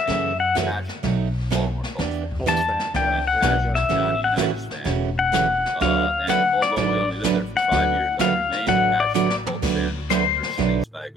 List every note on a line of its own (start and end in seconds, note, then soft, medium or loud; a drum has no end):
0.00 0.38 E5 loud
0.07 0.85 F#2 medium
0.07 0.31 C#3 medium
0.07 0.31 E3 medium
0.07 0.32 A3 medium
0.07 0.32 C#4 medium
0.07 0.32 F#4 medium
0.07 brush sweep soft
0.07 kick soft
0.07 snare soft
0.40 0.55 F#5 medium
0.55 0.68 C#3 medium
0.55 0.68 E3 medium
0.55 0.69 A3 medium
0.55 0.69 C#4 medium
0.55 0.69 F#4 medium
0.55 kick soft
0.55 snare medium
0.55 hi-hat pedal medium
0.89 snare soft
1.03 1.80 B1 medium
1.03 1.27 B2 medium
1.03 1.27 F#3 medium
1.03 1.27 A3 medium
1.03 1.27 D#4 medium
1.03 1.28 F#4 medium
1.03 brush sweep medium
1.03 kick soft
1.03 snare soft
1.51 1.64 B2 medium
1.51 1.64 F#3 medium
1.51 1.64 A3 medium
1.51 1.64 D#4 medium
1.51 1.64 F#4 medium
1.51 kick soft
1.51 snare medium
1.51 hi-hat pedal medium
1.83 snare soft
1.99 2.75 E2 medium
1.99 2.22 E3 medium
1.99 2.23 B3 medium
1.99 2.23 D4 medium
1.99 2.23 G4 medium
1.99 brush sweep soft
1.99 kick soft
1.99 snare soft
2.32 kick soft
2.46 2.59 E3 medium
2.46 2.59 B3 medium
2.46 2.60 D4 medium
2.46 2.60 G4 medium
2.46 2.92 A5 loud
2.46 kick soft
2.46 snare medium
2.46 hi-hat pedal medium
2.79 snare soft
2.94 3.35 C#2 medium
2.94 3.18 E3 medium
2.94 3.18 B3 medium
2.94 3.19 D4 medium
2.94 3.19 G4 medium
2.94 3.27 G5 medium
2.94 brush sweep soft
2.94 kick soft
2.94 snare soft
3.27 3.72 F#5 medium
3.42 3.83 B1 medium
3.42 3.55 E3 medium
3.42 3.55 B3 medium
3.42 3.55 D4 medium
3.42 3.55 G4 medium
3.42 kick soft
3.42 snare medium
3.42 hi-hat pedal medium
3.75 4.20 E5 loud
3.75 snare soft
3.89 4.67 A1 medium
3.89 4.13 C#3 medium
3.89 4.13 E3 medium
3.89 4.13 A3 medium
3.89 4.14 C#4 medium
3.89 4.14 F#4 medium
3.89 brush sweep soft
3.89 kick soft
3.89 snare soft
4.24 4.33 F#5 loud
4.36 4.50 C#3 medium
4.36 4.50 E3 medium
4.36 4.50 A3 medium
4.36 4.50 C#4 medium
4.36 4.50 F#4 medium
4.36 kick soft
4.36 snare medium
4.36 hi-hat pedal medium
4.71 snare soft
4.84 5.62 E1 medium
4.84 5.08 C#3 medium
4.84 5.09 E3 medium
4.84 5.09 A3 medium
4.84 5.09 C#4 medium
4.84 5.09 F#4 medium
4.84 brush sweep soft
4.84 kick soft
4.84 snare soft
5.19 5.77 F#5 loud
5.32 5.45 C#3 medium
5.32 5.46 E3 medium
5.32 5.46 A3 medium
5.32 5.46 C#4 medium
5.32 5.46 F#4 medium
5.32 kick soft
5.32 snare medium
5.32 hi-hat pedal medium
5.66 snare soft
5.80 6.57 D2 loud
5.80 6.04 D3 medium
5.80 6.04 F#3 medium
5.80 6.04 A3 medium
5.80 6.05 D4 medium
5.80 6.05 F#4 medium
5.80 6.05 B4 medium
5.80 6.26 F5 medium
5.80 brush sweep medium
5.80 kick soft
5.80 snare soft
6.27 6.40 D3 medium
6.27 6.41 F#3 medium
6.27 6.41 A3 medium
6.27 6.41 D4 medium
6.27 6.41 F#4 medium
6.27 6.41 B4 medium
6.27 6.61 F#5 medium
6.27 kick soft
6.27 snare medium
6.27 hi-hat pedal medium
6.62 6.77 D5 medium
6.62 snare soft
6.76 7.53 A1 medium
6.76 7.00 D3 medium
6.76 7.00 F#3 medium
6.76 7.00 A3 medium
6.76 7.00 D4 medium
6.76 7.00 F#4 medium
6.76 7.01 B4 medium
6.76 7.09 D5 medium
6.76 brush sweep medium
6.76 kick soft
6.76 snare soft
7.24 7.36 D3 medium
7.24 7.36 F#3 medium
7.24 7.37 A3 medium
7.24 7.37 D4 medium
7.24 7.37 F#4 medium
7.24 7.37 B4 medium
7.24 kick soft
7.24 snare medium
7.24 hi-hat pedal medium
7.57 8.16 F#5 loud
7.57 snare soft
7.72 8.48 D2 loud
7.72 7.95 D3 medium
7.72 7.95 F#3 medium
7.72 7.95 A3 medium
7.72 7.96 D4 medium
7.72 7.96 F#4 medium
7.72 7.96 B4 medium
7.72 brush sweep soft
7.72 kick soft
7.72 snare soft
8.19 8.32 D3 medium
8.19 8.32 F#3 medium
8.19 8.32 A3 medium
8.19 8.32 D4 medium
8.19 8.32 F#4 medium
8.19 8.33 B4 medium
8.19 8.65 F5 medium
8.19 kick soft
8.19 snare medium
8.19 hi-hat pedal medium
8.52 snare soft
8.66 9.44 A1 medium
8.66 8.90 D3 medium
8.66 8.90 F#3 medium
8.66 8.91 A3 medium
8.66 8.91 D4 medium
8.66 8.91 F#4 medium
8.66 8.91 B4 medium
8.66 9.00 F#5 loud
8.66 brush sweep medium
8.66 kick soft
8.66 snare soft
9.00 9.14 D5 loud
9.14 9.27 D3 medium
9.14 9.27 F#3 medium
9.14 9.27 A3 medium
9.14 9.28 D4 medium
9.14 9.28 F#4 medium
9.14 9.28 B4 medium
9.14 9.35 D5 loud
9.14 hi-hat pedal medium
9.30 snare medium
9.47 floor tom medium
9.62 10.39 D2 medium
9.62 9.86 D3 medium
9.62 9.86 F#3 medium
9.62 9.86 A3 medium
9.62 9.86 D4 medium
9.62 9.86 F#4 medium
9.62 9.86 B4 medium
9.62 brush sweep soft
9.62 kick medium
9.62 snare soft
9.62 crash medium
10.10 10.23 D3 medium
10.10 10.23 F#3 medium
10.10 10.23 A3 medium
10.10 10.23 D4 medium
10.10 10.23 F#4 medium
10.10 10.23 B4 medium
10.10 10.84 C5 loud
10.10 kick soft
10.10 snare medium
10.10 hi-hat pedal medium
10.43 snare soft
10.57 10.84 B1 medium
10.57 10.81 D3 medium
10.57 10.82 F#3 medium
10.57 10.82 A3 medium
10.57 10.82 D4 medium
10.57 10.82 F#4 medium
10.57 10.82 B4 medium
10.57 brush sweep soft
10.57 kick soft
10.57 snare soft